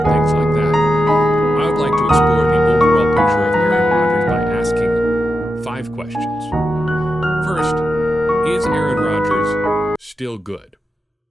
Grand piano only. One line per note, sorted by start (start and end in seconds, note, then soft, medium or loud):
0.05 2.06 D#1 medium
0.05 2.07 D#2 medium
0.05 0.71 B4 medium
0.05 0.71 D#5 medium
0.05 0.75 G#5 medium
0.40 0.95 B3 soft
0.74 1.29 G#3 soft
0.74 1.09 A#5 loud
1.07 1.63 D#4 medium
1.07 1.90 D#5 medium
1.07 1.90 G#5 medium
1.07 1.93 B5 loud
1.42 1.97 B3 medium
1.76 2.11 G#3 medium
1.93 2.11 C#6 medium
2.09 3.14 D#1 medium
2.09 3.14 D#2 medium
2.09 2.77 F#5 medium
2.09 2.77 A#5 medium
2.09 2.81 D#6 loud
2.46 3.03 F#3 medium
2.81 3.14 A#3 soft
2.81 3.14 D#4 medium
2.81 3.18 C#6 loud
3.17 4.25 G#2 medium
3.17 3.52 F5 medium
3.17 3.52 G#5 medium
3.17 3.54 B5 loud
3.54 4.14 F3 soft
3.54 3.73 A#5 medium
3.72 3.91 F#5 medium
3.91 4.25 B3 soft
3.91 4.25 F4 soft
3.91 4.28 G#5 medium
4.27 5.36 A#1 soft
4.27 5.37 A#2 medium
4.27 5.36 A#4 medium
4.27 5.36 D#5 medium
4.27 5.40 F#5 medium
4.66 5.02 A#3 soft
5.04 5.37 A#3 soft
5.04 5.37 D#4 soft
5.41 6.48 A#2 soft
5.78 6.14 A#3 soft
6.15 6.48 A#3 soft
6.15 6.49 D4 soft
6.15 6.52 G#5 medium
6.52 8.60 D#1 soft
6.52 8.61 D#2 medium
6.52 6.86 D#5 soft
6.52 6.86 F#5 medium
6.52 6.88 A#5 medium
6.88 7.45 A#3 soft
6.88 7.23 F#6 medium
7.23 7.80 F#3 soft
7.23 7.58 F6 medium
7.57 8.15 D#4 soft
7.57 8.25 F#5 medium
7.57 8.25 A#5 medium
7.57 8.28 D#6 medium
7.94 8.50 A#3 soft
8.29 8.65 F#3 soft
8.29 8.64 C#6 medium
8.64 9.96 G#1 medium
8.64 9.96 G#2 medium
8.64 8.71 B5 medium
8.72 8.78 A#5 medium
8.77 8.98 B5 medium
8.97 9.53 D#4 soft
8.97 9.15 D#6 medium
9.14 9.32 B5 medium
9.31 9.86 G#3 soft
9.31 9.66 C#6 medium
9.64 9.96 D#4 soft
9.64 9.96 D#5 medium
9.64 9.96 G#5 medium
9.64 9.96 B5 medium